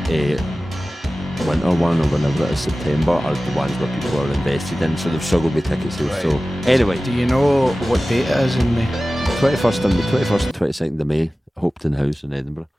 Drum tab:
CC |x-x-x-x-x-x-x-x-|x-x-x-x-x-x-x-x-|x-x-x-x-x-x-x---|x---x---x---x---|
SD |--------o--o----|--------o-------|--------o-----oo|--------o-------|
BD |o-o---o--o--o--o|o-o-------o-----|o-o---o--o--o---|o---o---o---o--o|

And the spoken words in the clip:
their uh, winter one or whenever it is September are the ones where people are invested in. So they've struggled with ticket sales. Right. So anyway, Do you know what date it is in May? twenty first, twenty first, and twenty second of May, Hopetoun House in Edinburgh.